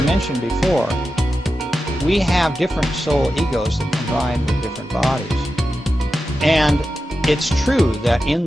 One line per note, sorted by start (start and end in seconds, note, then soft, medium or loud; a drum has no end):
0.08 0.19 G#1 loud
0.08 0.33 B3 medium
0.08 0.34 C#4 medium
0.08 0.34 F#4 medium
0.08 0.34 A#4 medium
0.08 kick loud
0.08 closed hi-hat medium
0.23 closed hi-hat medium
0.35 muted clean electric guitar stroke soft
0.35 closed hi-hat medium
0.50 0.72 F#1 medium
0.50 0.63 B3 soft
0.50 0.63 C#4 soft
0.50 0.62 F#4 medium
0.50 0.62 A#4 medium
0.50 closed hi-hat soft
0.63 snare loud
0.63 closed hi-hat medium
0.78 muted clean electric guitar stroke soft
0.78 closed hi-hat soft
0.90 1.12 C#2 medium
0.90 1.08 B3 medium
0.90 1.04 C#4 medium
0.90 1.04 F#4 medium
0.90 1.03 A#4 medium
0.90 kick medium
0.90 closed hi-hat medium
1.05 muted clean electric guitar stroke soft
1.05 closed hi-hat medium
1.17 1.40 B1 loud
1.17 1.35 B3 medium
1.17 1.32 C#4 medium
1.17 1.31 F#4 medium
1.17 1.31 B4 medium
1.17 kick medium
1.17 closed hi-hat loud
1.32 muted clean electric guitar stroke soft
1.32 closed hi-hat soft
1.45 1.67 B1 medium
1.45 muted clean electric guitar stroke soft
1.45 kick medium
1.45 closed hi-hat medium
1.60 1.71 B3 soft
1.60 1.72 C#4 soft
1.60 1.72 F#4 medium
1.60 1.72 A#4 medium
1.60 closed hi-hat medium
1.73 snare loud
1.73 closed hi-hat medium
1.87 1.98 C#2 medium
1.87 1.99 B3 medium
1.87 2.00 C#4 medium
1.87 2.00 F#4 medium
1.87 2.00 A#4 medium
1.87 closed hi-hat medium
2.00 2.12 A#1 medium
2.00 muted clean electric guitar stroke soft
2.00 closed hi-hat medium
2.15 2.26 A1 medium
2.15 muted clean electric guitar stroke soft
2.15 closed hi-hat soft
2.28 2.40 G#1 loud
2.28 2.54 B3 medium
2.28 2.54 C#4 medium
2.28 2.54 F#4 medium
2.28 2.54 A#4 medium
2.28 kick loud
2.28 closed hi-hat medium
2.43 closed hi-hat medium
2.55 muted clean electric guitar stroke soft
2.55 closed hi-hat medium
2.70 2.92 F#1 medium
2.70 2.83 B3 soft
2.70 2.83 C#4 medium
2.70 2.83 F#4 medium
2.70 2.82 A#4 medium
2.70 closed hi-hat soft
2.83 snare loud
2.83 closed hi-hat medium
2.98 muted clean electric guitar stroke soft
2.98 closed hi-hat soft
3.10 3.33 B1 medium
3.10 3.28 B3 medium
3.10 3.25 C#4 medium
3.10 3.25 F#4 medium
3.10 3.24 A#4 medium
3.10 closed hi-hat medium
3.25 muted clean electric guitar stroke soft
3.25 closed hi-hat medium
3.38 3.60 G#1 medium
3.38 3.55 B3 medium
3.38 3.52 C#4 medium
3.38 3.52 F#4 medium
3.38 3.52 B4 medium
3.38 kick loud
3.38 closed hi-hat medium
3.53 muted clean electric guitar stroke soft
3.53 closed hi-hat soft
3.65 3.88 G#1 medium
3.65 muted clean electric guitar stroke soft
3.65 kick medium
3.65 closed hi-hat medium
3.80 3.93 B3 soft
3.80 3.93 C#4 medium
3.80 3.93 F#4 medium
3.80 3.93 A#4 medium
3.80 closed hi-hat medium
3.93 muted clean electric guitar stroke soft
3.93 snare loud
3.93 closed hi-hat medium
4.08 4.18 B1 medium
4.08 4.20 B3 medium
4.08 4.21 C#4 medium
4.08 4.21 F#4 medium
4.08 4.21 A#4 medium
4.08 closed hi-hat medium
4.20 4.32 C#2 loud
4.20 muted clean electric guitar stroke soft
4.20 closed hi-hat medium
4.35 4.46 D2 loud
4.35 muted clean electric guitar stroke soft
4.35 closed hi-hat soft
4.48 4.60 C#2 loud
4.48 4.74 G#3 medium
4.48 4.74 D4 medium
4.48 4.74 F4 medium
4.48 4.74 B4 medium
4.48 kick loud
4.48 closed hi-hat medium
4.63 closed hi-hat medium
4.76 muted clean electric guitar stroke soft
4.76 closed hi-hat medium
4.90 5.12 B1 medium
4.90 5.03 G#3 soft
4.90 5.03 D4 medium
4.90 5.03 F4 soft
4.90 5.02 B4 medium
4.90 closed hi-hat soft
5.03 snare loud
5.03 closed hi-hat medium
5.17 muted clean electric guitar stroke soft
5.17 closed hi-hat soft
5.30 5.52 C#2 medium
5.30 5.48 G#3 medium
5.30 5.45 D4 medium
5.30 5.44 F4 medium
5.30 5.43 B4 medium
5.30 kick medium
5.30 closed hi-hat medium
5.45 muted clean electric guitar stroke soft
5.45 closed hi-hat medium
5.58 5.80 B1 medium
5.58 5.75 G#3 medium
5.58 5.72 D4 medium
5.58 5.72 F4 medium
5.58 5.72 C#5 medium
5.58 kick loud
5.58 closed hi-hat loud
5.73 muted clean electric guitar stroke soft
5.73 closed hi-hat soft
5.85 6.08 B1 medium
5.85 muted clean electric guitar stroke soft
5.85 kick medium
5.85 closed hi-hat medium
6.00 6.13 G#3 soft
6.00 6.13 D4 soft
6.00 6.13 F4 medium
6.00 6.12 B4 medium
6.00 closed hi-hat medium
6.14 snare loud
6.14 closed hi-hat medium
6.28 6.38 C#2 medium
6.28 muted clean electric guitar stroke soft
6.28 closed hi-hat medium
6.40 6.52 F#1 loud
6.40 6.58 F#3 medium
6.40 6.55 C#4 medium
6.40 6.54 D#4 medium
6.40 6.54 A#4 medium
6.40 closed hi-hat medium
6.55 6.66 G1 medium
6.55 muted clean electric guitar stroke soft
6.55 closed hi-hat soft
6.68 6.80 F#1 medium
6.68 6.94 F#3 medium
6.68 6.94 C#4 medium
6.68 6.94 D#4 medium
6.68 6.94 A#4 medium
6.68 kick loud
6.68 closed hi-hat medium
6.84 closed hi-hat medium
6.95 muted clean electric guitar stroke soft
6.95 closed hi-hat medium
7.10 7.32 F#1 medium
7.10 7.23 F#3 soft
7.10 7.23 C#4 medium
7.10 7.23 D#4 medium
7.10 7.22 A#4 medium
7.10 closed hi-hat soft
7.24 snare loud
7.24 closed hi-hat medium
7.38 muted clean electric guitar stroke soft
7.38 closed hi-hat soft
7.51 7.73 C#2 medium
7.51 7.68 F#3 medium
7.51 7.65 C#4 medium
7.51 7.65 D#4 medium
7.51 7.64 A#4 medium
7.51 kick medium
7.51 closed hi-hat medium
7.65 muted clean electric guitar stroke soft
7.65 closed hi-hat medium
7.78 7.90 F#2 loud
7.78 7.95 F#3 medium
7.78 7.93 C#4 medium
7.78 7.92 D#4 medium
7.78 7.93 C#5 medium
7.78 kick loud
7.78 closed hi-hat medium
7.93 muted clean electric guitar stroke soft
7.93 closed hi-hat soft
8.06 8.18 F#2 medium
8.06 muted clean electric guitar stroke soft
8.06 kick medium
8.06 closed hi-hat medium
8.20 8.31 F#1 medium
8.20 8.32 F#3 soft
8.20 8.33 C#4 medium
8.20 8.33 D#4 medium
8.20 8.33 A#4 medium
8.20 closed hi-hat medium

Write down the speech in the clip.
mentioned before, we have different soul egos that combine with different bodies. And it's true that in